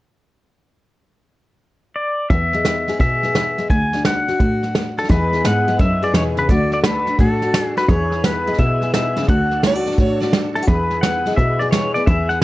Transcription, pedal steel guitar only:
1.96 D5
2.30 E5
3.01 E5
3.70 G#5
4.06 F#5
4.99 A4
5.11 B4
5.46 F#5
5.81 E5
6.04 D5
6.16 C#5
6.39 B4
6.50 D5
6.74 D5
6.85 B4
7.20 A4
7.63 G#4
7.78 B4
7.89 C#5
8.26 B4
8.59 E5
8.95 E5
9.29 F#5
10.55 A4
10.68 B4
11.01 F#5
11.36 E5
11.59 D5
11.71 C#5
11.94 D5
12.06 E5
12.29 F#5

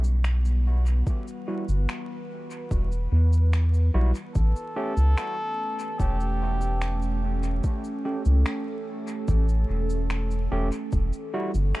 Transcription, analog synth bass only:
Already playing: B1
1.69 G1
2.71 E1
3.12 E2
3.94 B1
4.35 A1
4.97 C#2
6.00 E1
8.26 C#2
9.28 A1
9.69 E1
10.52 E1
10.93 E1
11.54 G1

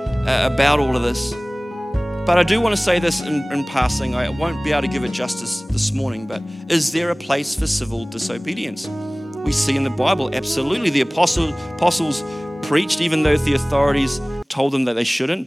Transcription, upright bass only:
0.07 B1
1.94 G#1
3.82 C#2
5.69 G#1
7.58 G#1
9.47 G#1
11.36 D#2
13.25 E1

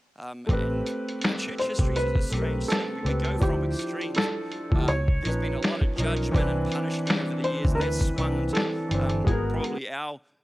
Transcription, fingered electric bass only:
0.49 A1
1.79 C2
2.32 B1
3.05 C#2
3.42 D2
4.72 D2
4.88 C#2
5.26 A#1
5.98 B1
6.35 C2
7.65 D2
8.18 C2
8.91 G1
9.27 G#1

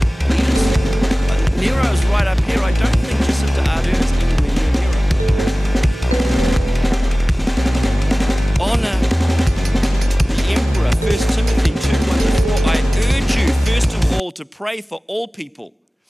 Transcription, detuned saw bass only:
0.20 C#2
0.56 F#1
0.76 F#1
1.65 F#1
1.75 C#2
2.02 A1
3.11 C#2
3.66 E1
4.56 E1
4.66 B1
4.92 G1
6.01 B1
6.38 E1
6.56 E1
7.47 E1
7.56 B1
7.83 G1
8.92 A1
9.11 E2
9.47 F#1
10.38 F#1
10.47 C#2
10.74 A1
11.83 C#2
12.20 F#1
12.38 F#1
13.29 F#1
13.38 C#2
13.65 A1

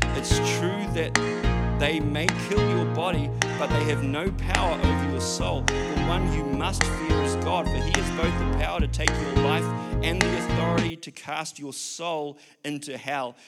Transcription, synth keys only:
0.02 F3 A#3 D#4 G#4
0.30 F3 A#3 D#4 G#4
1.15 F3 A#3 D#4 G#4
1.43 F3 A#3 D#4 G#4
2.29 F3 A#3 D#4 G#4
2.57 F3 A#3 D#4 G#4
3.42 F3 A#3 D#4 G4
3.70 F3 A#3 D#4 A#4
4.55 F3 C4 D#4 G#4
4.83 F3 C4 D#4 A#4
5.68 F3 C4 D#4 G#4
5.96 F3 C4 D#4 G#4
6.81 F3 C4 D#4 A#4
7.09 F3 C4 D#4 G#4
7.66 A#5
7.80 G#5
7.94 F3 C4 D#4 F4 F5
8.23 F3 C4 D#4 G#4
9.07 F3 A#3 D#4 G#4
9.36 F3 A#3 D#4 G#4
10.21 F3 A#3 D#4 G#4
10.49 F3 A#3 D#4 G#4

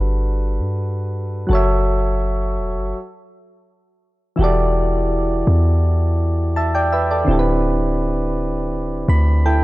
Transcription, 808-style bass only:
Already playing: G1
0.59 G2
1.50 F#1
2.58 E1
2.76 F#1
4.39 E1
5.47 E2
7.28 D1
9.08 D2

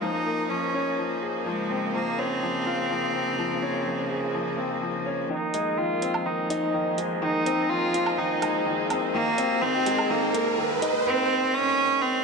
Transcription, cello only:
0.01 D#4
0.49 C#4
1.46 G#3
1.95 A#3
2.19 C4
5.30 D#4
5.78 F4
6.26 D#4
7.22 D#4
7.70 F4
8.18 D#4
9.14 A#3
9.62 C4
10.10 A#3
11.07 C4
11.54 C#4
12.02 C4

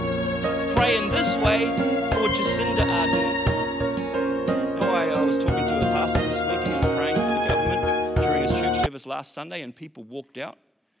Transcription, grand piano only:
Already playing: A#1 F2 C#4 A#4 C#5
0.43 C#4 A#4 D#5
0.77 C#4 A#4 C#5
1.11 C#4 A#4 C5
1.45 C#4 A#4 C#5
1.79 C#4 A#4 C#5
2.12 C#4 A#4 C5
2.45 A#1 F2 C#4 A#4 C5
2.79 C#4 A#4 C#5
3.12 C#4 A#4 C#5
3.46 C#4 A#4 C#5
3.80 C#4 A#4 C#5
4.14 C#4 A#4 C5
4.48 C#4 A#4 D#5
4.81 C#4 A#4 C5
5.15 C#4 A#4 C5
5.48 D#2 A#2 D#4 F#4 A#4
5.82 D#4 F#4 C5
6.15 D#4 F#4 A#4
6.49 D#4 F#4 C5
6.83 D#4 F#4 A#4
7.15 D#4 F#4 G#4
7.49 D#4 F#4 A#4
7.82 D#4 F#4 A#4
8.16 D#2 A#2 D#4 F#4 A#4
8.50 D#4 F#4 C5

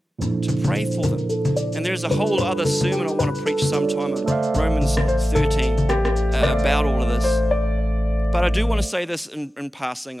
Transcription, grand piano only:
0.76 C5
1.02 A#4
1.30 A4
1.56 D5
2.11 B4
2.38 B4
2.65 A4
2.92 G4
3.19 B4
3.46 A4
5.08 C5
5.35 A4
5.89 G4
6.43 D5
7.24 C5
7.51 D5

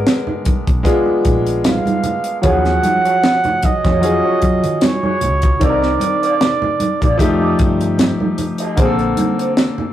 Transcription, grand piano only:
Already playing: G#3 B3 D4 A#4
0.83 G#3 B3 D4 F4
2.42 F3 F#3 C#4 G#4
4.01 F#3 C#4 F4 G#4
5.59 D#3 C4 D4 A4
5.69 A#4
7.18 F3 A3 D#4 G4
8.76 D3 A#3 C4 G#4
8.86 A4

